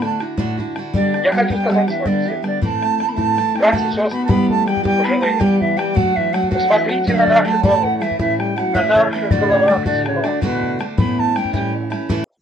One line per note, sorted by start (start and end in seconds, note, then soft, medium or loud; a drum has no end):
0.01 0.20 D3 medium
0.01 0.20 A3 medium
0.01 0.20 D4 medium
0.01 0.20 E4 medium
0.01 0.19 F#4 medium
0.01 0.20 A5 medium
0.01 bodhran medium
0.20 0.37 D3 soft
0.20 0.38 D4 soft
0.20 0.38 E4 medium
0.20 0.38 F#4 medium
0.20 bodhran medium
0.37 0.58 D2 medium
0.37 0.58 A2 medium
0.37 0.58 D3 medium
0.37 0.59 D4 loud
0.37 0.57 E4 medium
0.37 0.56 F#4 loud
0.37 bodhran medium
0.57 0.75 D3 medium
0.57 0.75 D4 medium
0.57 0.76 E4 medium
0.57 0.76 F#4 medium
0.57 bodhran soft
0.76 0.93 D3 medium
0.76 0.94 D4 soft
0.76 0.95 E4 medium
0.76 0.95 F#4 medium
0.76 bodhran medium
0.93 1.25 D3 medium
0.93 1.14 G3 medium
0.93 1.14 B3 medium
0.93 1.14 D4 medium
0.93 1.13 G4 medium
0.93 1.26 D5 medium
0.93 bodhran medium
1.14 1.31 B3 soft
1.14 1.33 D4 soft
1.14 1.32 G4 soft
1.14 bodhran medium
1.23 1.34 E3 medium
1.23 1.36 E5 medium
1.32 1.51 F#3 medium
1.32 1.50 G3 medium
1.32 1.50 B3 medium
1.32 1.50 D4 medium
1.32 1.49 G4 medium
1.32 1.51 F#5 medium
1.32 bodhran medium
1.49 1.89 G3 medium
1.49 1.68 G3 medium
1.49 1.69 B3 medium
1.49 1.70 D4 medium
1.49 1.70 G4 medium
1.49 1.70 G5 loud
1.49 bodhran medium
1.70 1.88 G3 medium
1.70 1.88 B3 medium
1.70 1.88 D4 medium
1.70 1.86 G4 medium
1.70 1.87 F#5 loud
1.70 bodhran medium
1.87 2.07 E3 medium
1.87 2.05 B3 soft
1.87 2.06 D4 soft
1.87 2.06 G4 medium
1.87 2.08 E5 medium
1.87 bodhran medium
2.05 2.28 D3 medium
2.05 2.26 G3 medium
2.05 2.26 B3 medium
2.05 2.26 D4 medium
2.05 2.24 G4 medium
2.05 2.29 D5 medium
2.05 bodhran medium
2.25 2.46 E3 medium
2.25 2.42 B3 soft
2.25 2.43 D4 medium
2.25 2.44 G4 medium
2.25 2.45 E5 medium
2.42 2.62 D3 medium
2.42 2.61 G3 soft
2.42 2.62 B3 medium
2.42 2.62 D4 soft
2.42 2.63 G4 medium
2.42 bodhran medium
2.46 2.62 D5 medium
2.62 2.82 A2 medium
2.62 2.82 E3 medium
2.62 3.02 A3 medium
2.62 2.82 A3 medium
2.62 2.82 C4 medium
2.62 2.80 E4 medium
2.62 3.10 A5 loud
2.62 bodhran medium
2.81 2.99 A3 soft
2.81 2.99 C4 soft
2.81 3.00 E4 soft
2.81 bodhran medium
2.98 3.17 E3 medium
2.98 3.16 A3 medium
2.98 3.17 C4 medium
2.98 3.15 E4 medium
2.98 bodhran medium
3.07 3.14 B3 medium
3.07 3.14 B5 medium
3.12 3.62 A3 loud
3.12 3.58 A5 loud
3.16 3.38 A2 medium
3.16 3.35 E3 medium
3.16 3.37 A3 medium
3.16 3.36 C4 medium
3.16 3.37 E4 medium
3.16 bodhran medium
3.36 3.55 E3 medium
3.36 3.55 A3 medium
3.36 3.56 C4 medium
3.36 3.53 E4 medium
3.36 bodhran medium
3.54 3.72 A3 soft
3.54 3.73 C4 soft
3.54 3.73 E4 soft
3.54 3.63 G5 medium
3.54 bodhran medium
3.62 4.09 A3 medium
3.62 3.89 A5 loud
3.62 bodhran medium
3.72 3.93 B2 medium
3.72 3.93 D#3 medium
3.72 3.92 A3 medium
3.72 3.93 B3 medium
3.72 3.90 F#4 medium
3.72 bodhran medium
3.92 4.11 A3 soft
3.92 4.10 B3 soft
3.92 4.10 F#4 soft
3.92 bodhran soft
4.10 4.27 D#3 medium
4.10 4.29 A3 medium
4.10 4.28 B3 medium
4.10 4.29 B3 medium
4.10 4.30 F#4 medium
4.10 4.24 B5 loud
4.10 bodhran medium
4.24 4.65 E3 medium
4.24 4.30 A5 medium
4.29 4.66 G3 loud
4.29 4.67 B3 medium
4.29 4.51 B3 loud
4.29 4.68 G4 medium
4.29 4.49 B5 loud
4.29 bodhran loud
4.49 4.70 A3 medium
4.49 4.66 A5 loud
4.49 bodhran soft
4.66 4.84 E3 medium
4.66 4.84 G3 medium
4.66 4.85 G3 medium
4.66 4.83 B3 medium
4.66 4.82 G4 medium
4.66 4.84 G5 loud
4.66 bodhran medium
4.77 bodhran soft
4.83 5.23 E3 medium
4.83 5.23 G3 medium
4.83 5.04 G3 loud
4.83 5.21 B3 medium
4.83 5.20 G4 medium
4.83 5.06 G5 loud
4.83 bodhran medium
5.04 5.22 B3 loud
5.04 5.23 B5 loud
5.04 bodhran medium
5.21 5.39 G3 soft
5.21 5.42 A3 medium
5.21 5.39 B3 medium
5.21 5.40 G4 medium
5.21 5.41 A5 loud
5.21 bodhran medium
5.39 5.75 E3 medium
5.39 5.77 G3 medium
5.39 5.63 G3 loud
5.39 5.78 B3 medium
5.39 5.79 G4 loud
5.39 5.59 G5 loud
5.39 bodhran medium
5.60 5.80 E3 medium
5.60 5.78 E5 loud
5.60 bodhran soft
5.77 5.94 E3 medium
5.77 5.95 G3 medium
5.77 5.98 G3 medium
5.77 5.96 B3 medium
5.77 5.96 G4 medium
5.77 5.97 G5 loud
5.77 bodhran medium
5.95 6.32 F#3 medium
5.95 6.15 F#3 medium
5.95 6.34 A3 medium
5.95 6.34 D4 medium
5.95 6.35 F#4 medium
5.95 6.17 F#5 loud
5.95 bodhran medium
6.16 6.36 E3 medium
6.16 6.34 E5 loud
6.16 bodhran soft
6.33 6.52 F#3 medium
6.33 6.51 A3 medium
6.33 6.51 D4 medium
6.33 6.50 F#4 medium
6.33 6.50 F#5 loud
6.33 bodhran medium
6.43 bodhran soft
6.51 6.70 F#3 medium
6.51 6.91 F#3 medium
6.51 6.91 A3 medium
6.51 6.89 D4 medium
6.51 6.87 F#4 medium
6.51 6.73 F#5 loud
6.51 bodhran medium
6.71 6.91 E3 loud
6.71 6.89 E5 loud
6.71 bodhran medium
6.88 7.08 F#3 medium
6.88 7.07 A3 soft
6.88 7.07 D4 soft
6.88 7.07 F#4 medium
6.88 7.06 F#5 medium
6.88 bodhran medium
7.07 7.47 D3 loud
7.07 7.44 F#3 medium
7.07 7.45 A3 medium
7.07 7.46 D4 medium
7.07 7.46 F#4 medium
7.07 7.47 D5 loud
7.07 bodhran medium
7.27 bodhran soft
7.45 7.63 F#3 medium
7.45 7.62 A3 medium
7.45 7.63 A3 medium
7.45 7.64 D4 medium
7.45 7.65 F#4 medium
7.45 7.63 A5 loud
7.45 bodhran medium
7.63 8.01 A2 medium
7.63 8.00 E3 medium
7.63 8.03 A3 loud
7.63 8.02 A3 medium
7.63 8.02 C#4 medium
7.63 8.02 E4 medium
7.63 7.85 A5 loud
7.63 bodhran medium
7.83 7.97 F#5 loud
7.83 bodhran soft
7.97 8.19 E3 medium
7.97 8.19 E5 loud
7.97 8.03 F#5 medium
8.02 8.19 E3 medium
8.02 8.19 A3 medium
8.02 8.19 C#4 medium
8.02 8.18 E4 medium
8.02 bodhran medium
8.11 bodhran soft
8.19 8.58 A2 medium
8.19 8.41 E3 medium
8.19 8.58 E3 medium
8.19 8.59 A3 medium
8.19 8.57 C#4 medium
8.19 8.55 E4 medium
8.19 8.38 E5 loud
8.19 bodhran medium
8.38 8.57 G3 medium
8.38 8.58 G5 medium
8.38 bodhran medium
8.56 8.77 F#3 medium
8.56 8.75 A3 medium
8.56 8.75 C#4 soft
8.56 8.75 E4 medium
8.56 8.75 F#5 loud
8.56 bodhran medium
8.74 9.13 A2 medium
8.74 8.97 E3 loud
8.74 9.11 E3 medium
8.74 9.14 A3 medium
8.74 9.14 C#4 medium
8.74 9.14 E4 medium
8.74 8.95 E5 loud
8.74 bodhran medium
8.95 9.12 C#3 medium
8.95 9.11 C#5 medium
8.95 bodhran soft
9.12 9.31 E3 medium
9.12 9.34 E3 medium
9.12 9.31 A3 medium
9.12 9.32 C#4 medium
9.12 9.32 E5 medium
9.12 bodhran medium
9.16 9.32 E4 medium
9.31 9.69 D2 medium
9.31 9.69 A2 loud
9.31 9.67 D3 medium
9.31 9.54 D3 medium
9.31 9.69 A3 medium
9.31 9.69 D4 medium
9.31 9.70 F#4 medium
9.31 9.51 D5 loud
9.31 bodhran loud
9.49 9.69 C#3 medium
9.49 9.69 C#5 loud
9.49 bodhran soft
9.68 9.86 D3 medium
9.68 9.85 A3 medium
9.68 9.85 D4 medium
9.68 9.85 F#4 medium
9.68 9.85 D5 medium
9.68 bodhran medium
9.77 bodhran soft
9.86 10.25 D2 medium
9.86 10.25 A2 medium
9.86 10.25 D3 medium
9.86 10.07 D3 medium
9.86 10.25 A3 medium
9.86 10.23 D4 medium
9.86 10.22 F#4 medium
9.86 10.05 D5 medium
9.86 bodhran medium
10.06 10.26 C#3 medium
10.06 10.26 C#5 medium
10.06 bodhran medium
10.24 10.42 D3 medium
10.24 10.41 D3 medium
10.24 10.42 A3 soft
10.24 10.42 D4 medium
10.24 10.42 F#4 medium
10.24 10.42 D5 medium
10.24 bodhran medium
10.41 10.80 D2 medium
10.41 10.80 A2 medium
10.41 10.78 B2 medium
10.41 10.78 D3 medium
10.41 10.79 A3 loud
10.41 10.80 D4 medium
10.41 10.80 F#4 loud
10.41 10.74 B4 loud
10.41 bodhran medium
10.63 bodhran soft
10.79 10.98 D3 medium
10.79 10.98 A3 medium
10.79 10.99 D4 medium
10.79 10.99 F#4 medium
10.79 bodhran medium
10.98 11.36 A2 medium
10.98 11.35 E3 medium
10.98 11.35 A3 medium
10.98 11.34 B3 medium
10.98 11.36 C#4 medium
10.98 11.38 E4 medium
10.98 11.20 B5 loud
10.98 bodhran loud
11.18 11.37 A5 loud
11.18 bodhran soft
11.35 11.54 E3 medium
11.35 11.53 A3 medium
11.35 11.53 C#4 medium
11.35 11.52 E4 medium
11.35 11.53 G5 medium
11.35 bodhran medium
11.45 bodhran soft
11.53 11.92 A2 medium
11.53 12.09 E3 medium
11.53 11.73 G3 medium
11.53 11.92 A3 medium
11.53 11.91 C#4 medium
11.53 11.90 E4 medium
11.53 11.72 G5 medium
11.53 bodhran medium
11.90 12.09 A3 medium
11.90 12.10 C#4 medium
11.90 12.09 E4 medium
11.90 bodhran medium
12.09 12.24 A2 medium
12.09 12.24 E3 loud
12.09 12.24 A3 loud
12.09 12.24 C#4 medium
12.09 12.24 E4 loud
12.09 bodhran medium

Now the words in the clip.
Я хочу сказать сегодня всем, братья и сестры, пожилые, посмотрите на наши головы. На наших головах зима. Зима.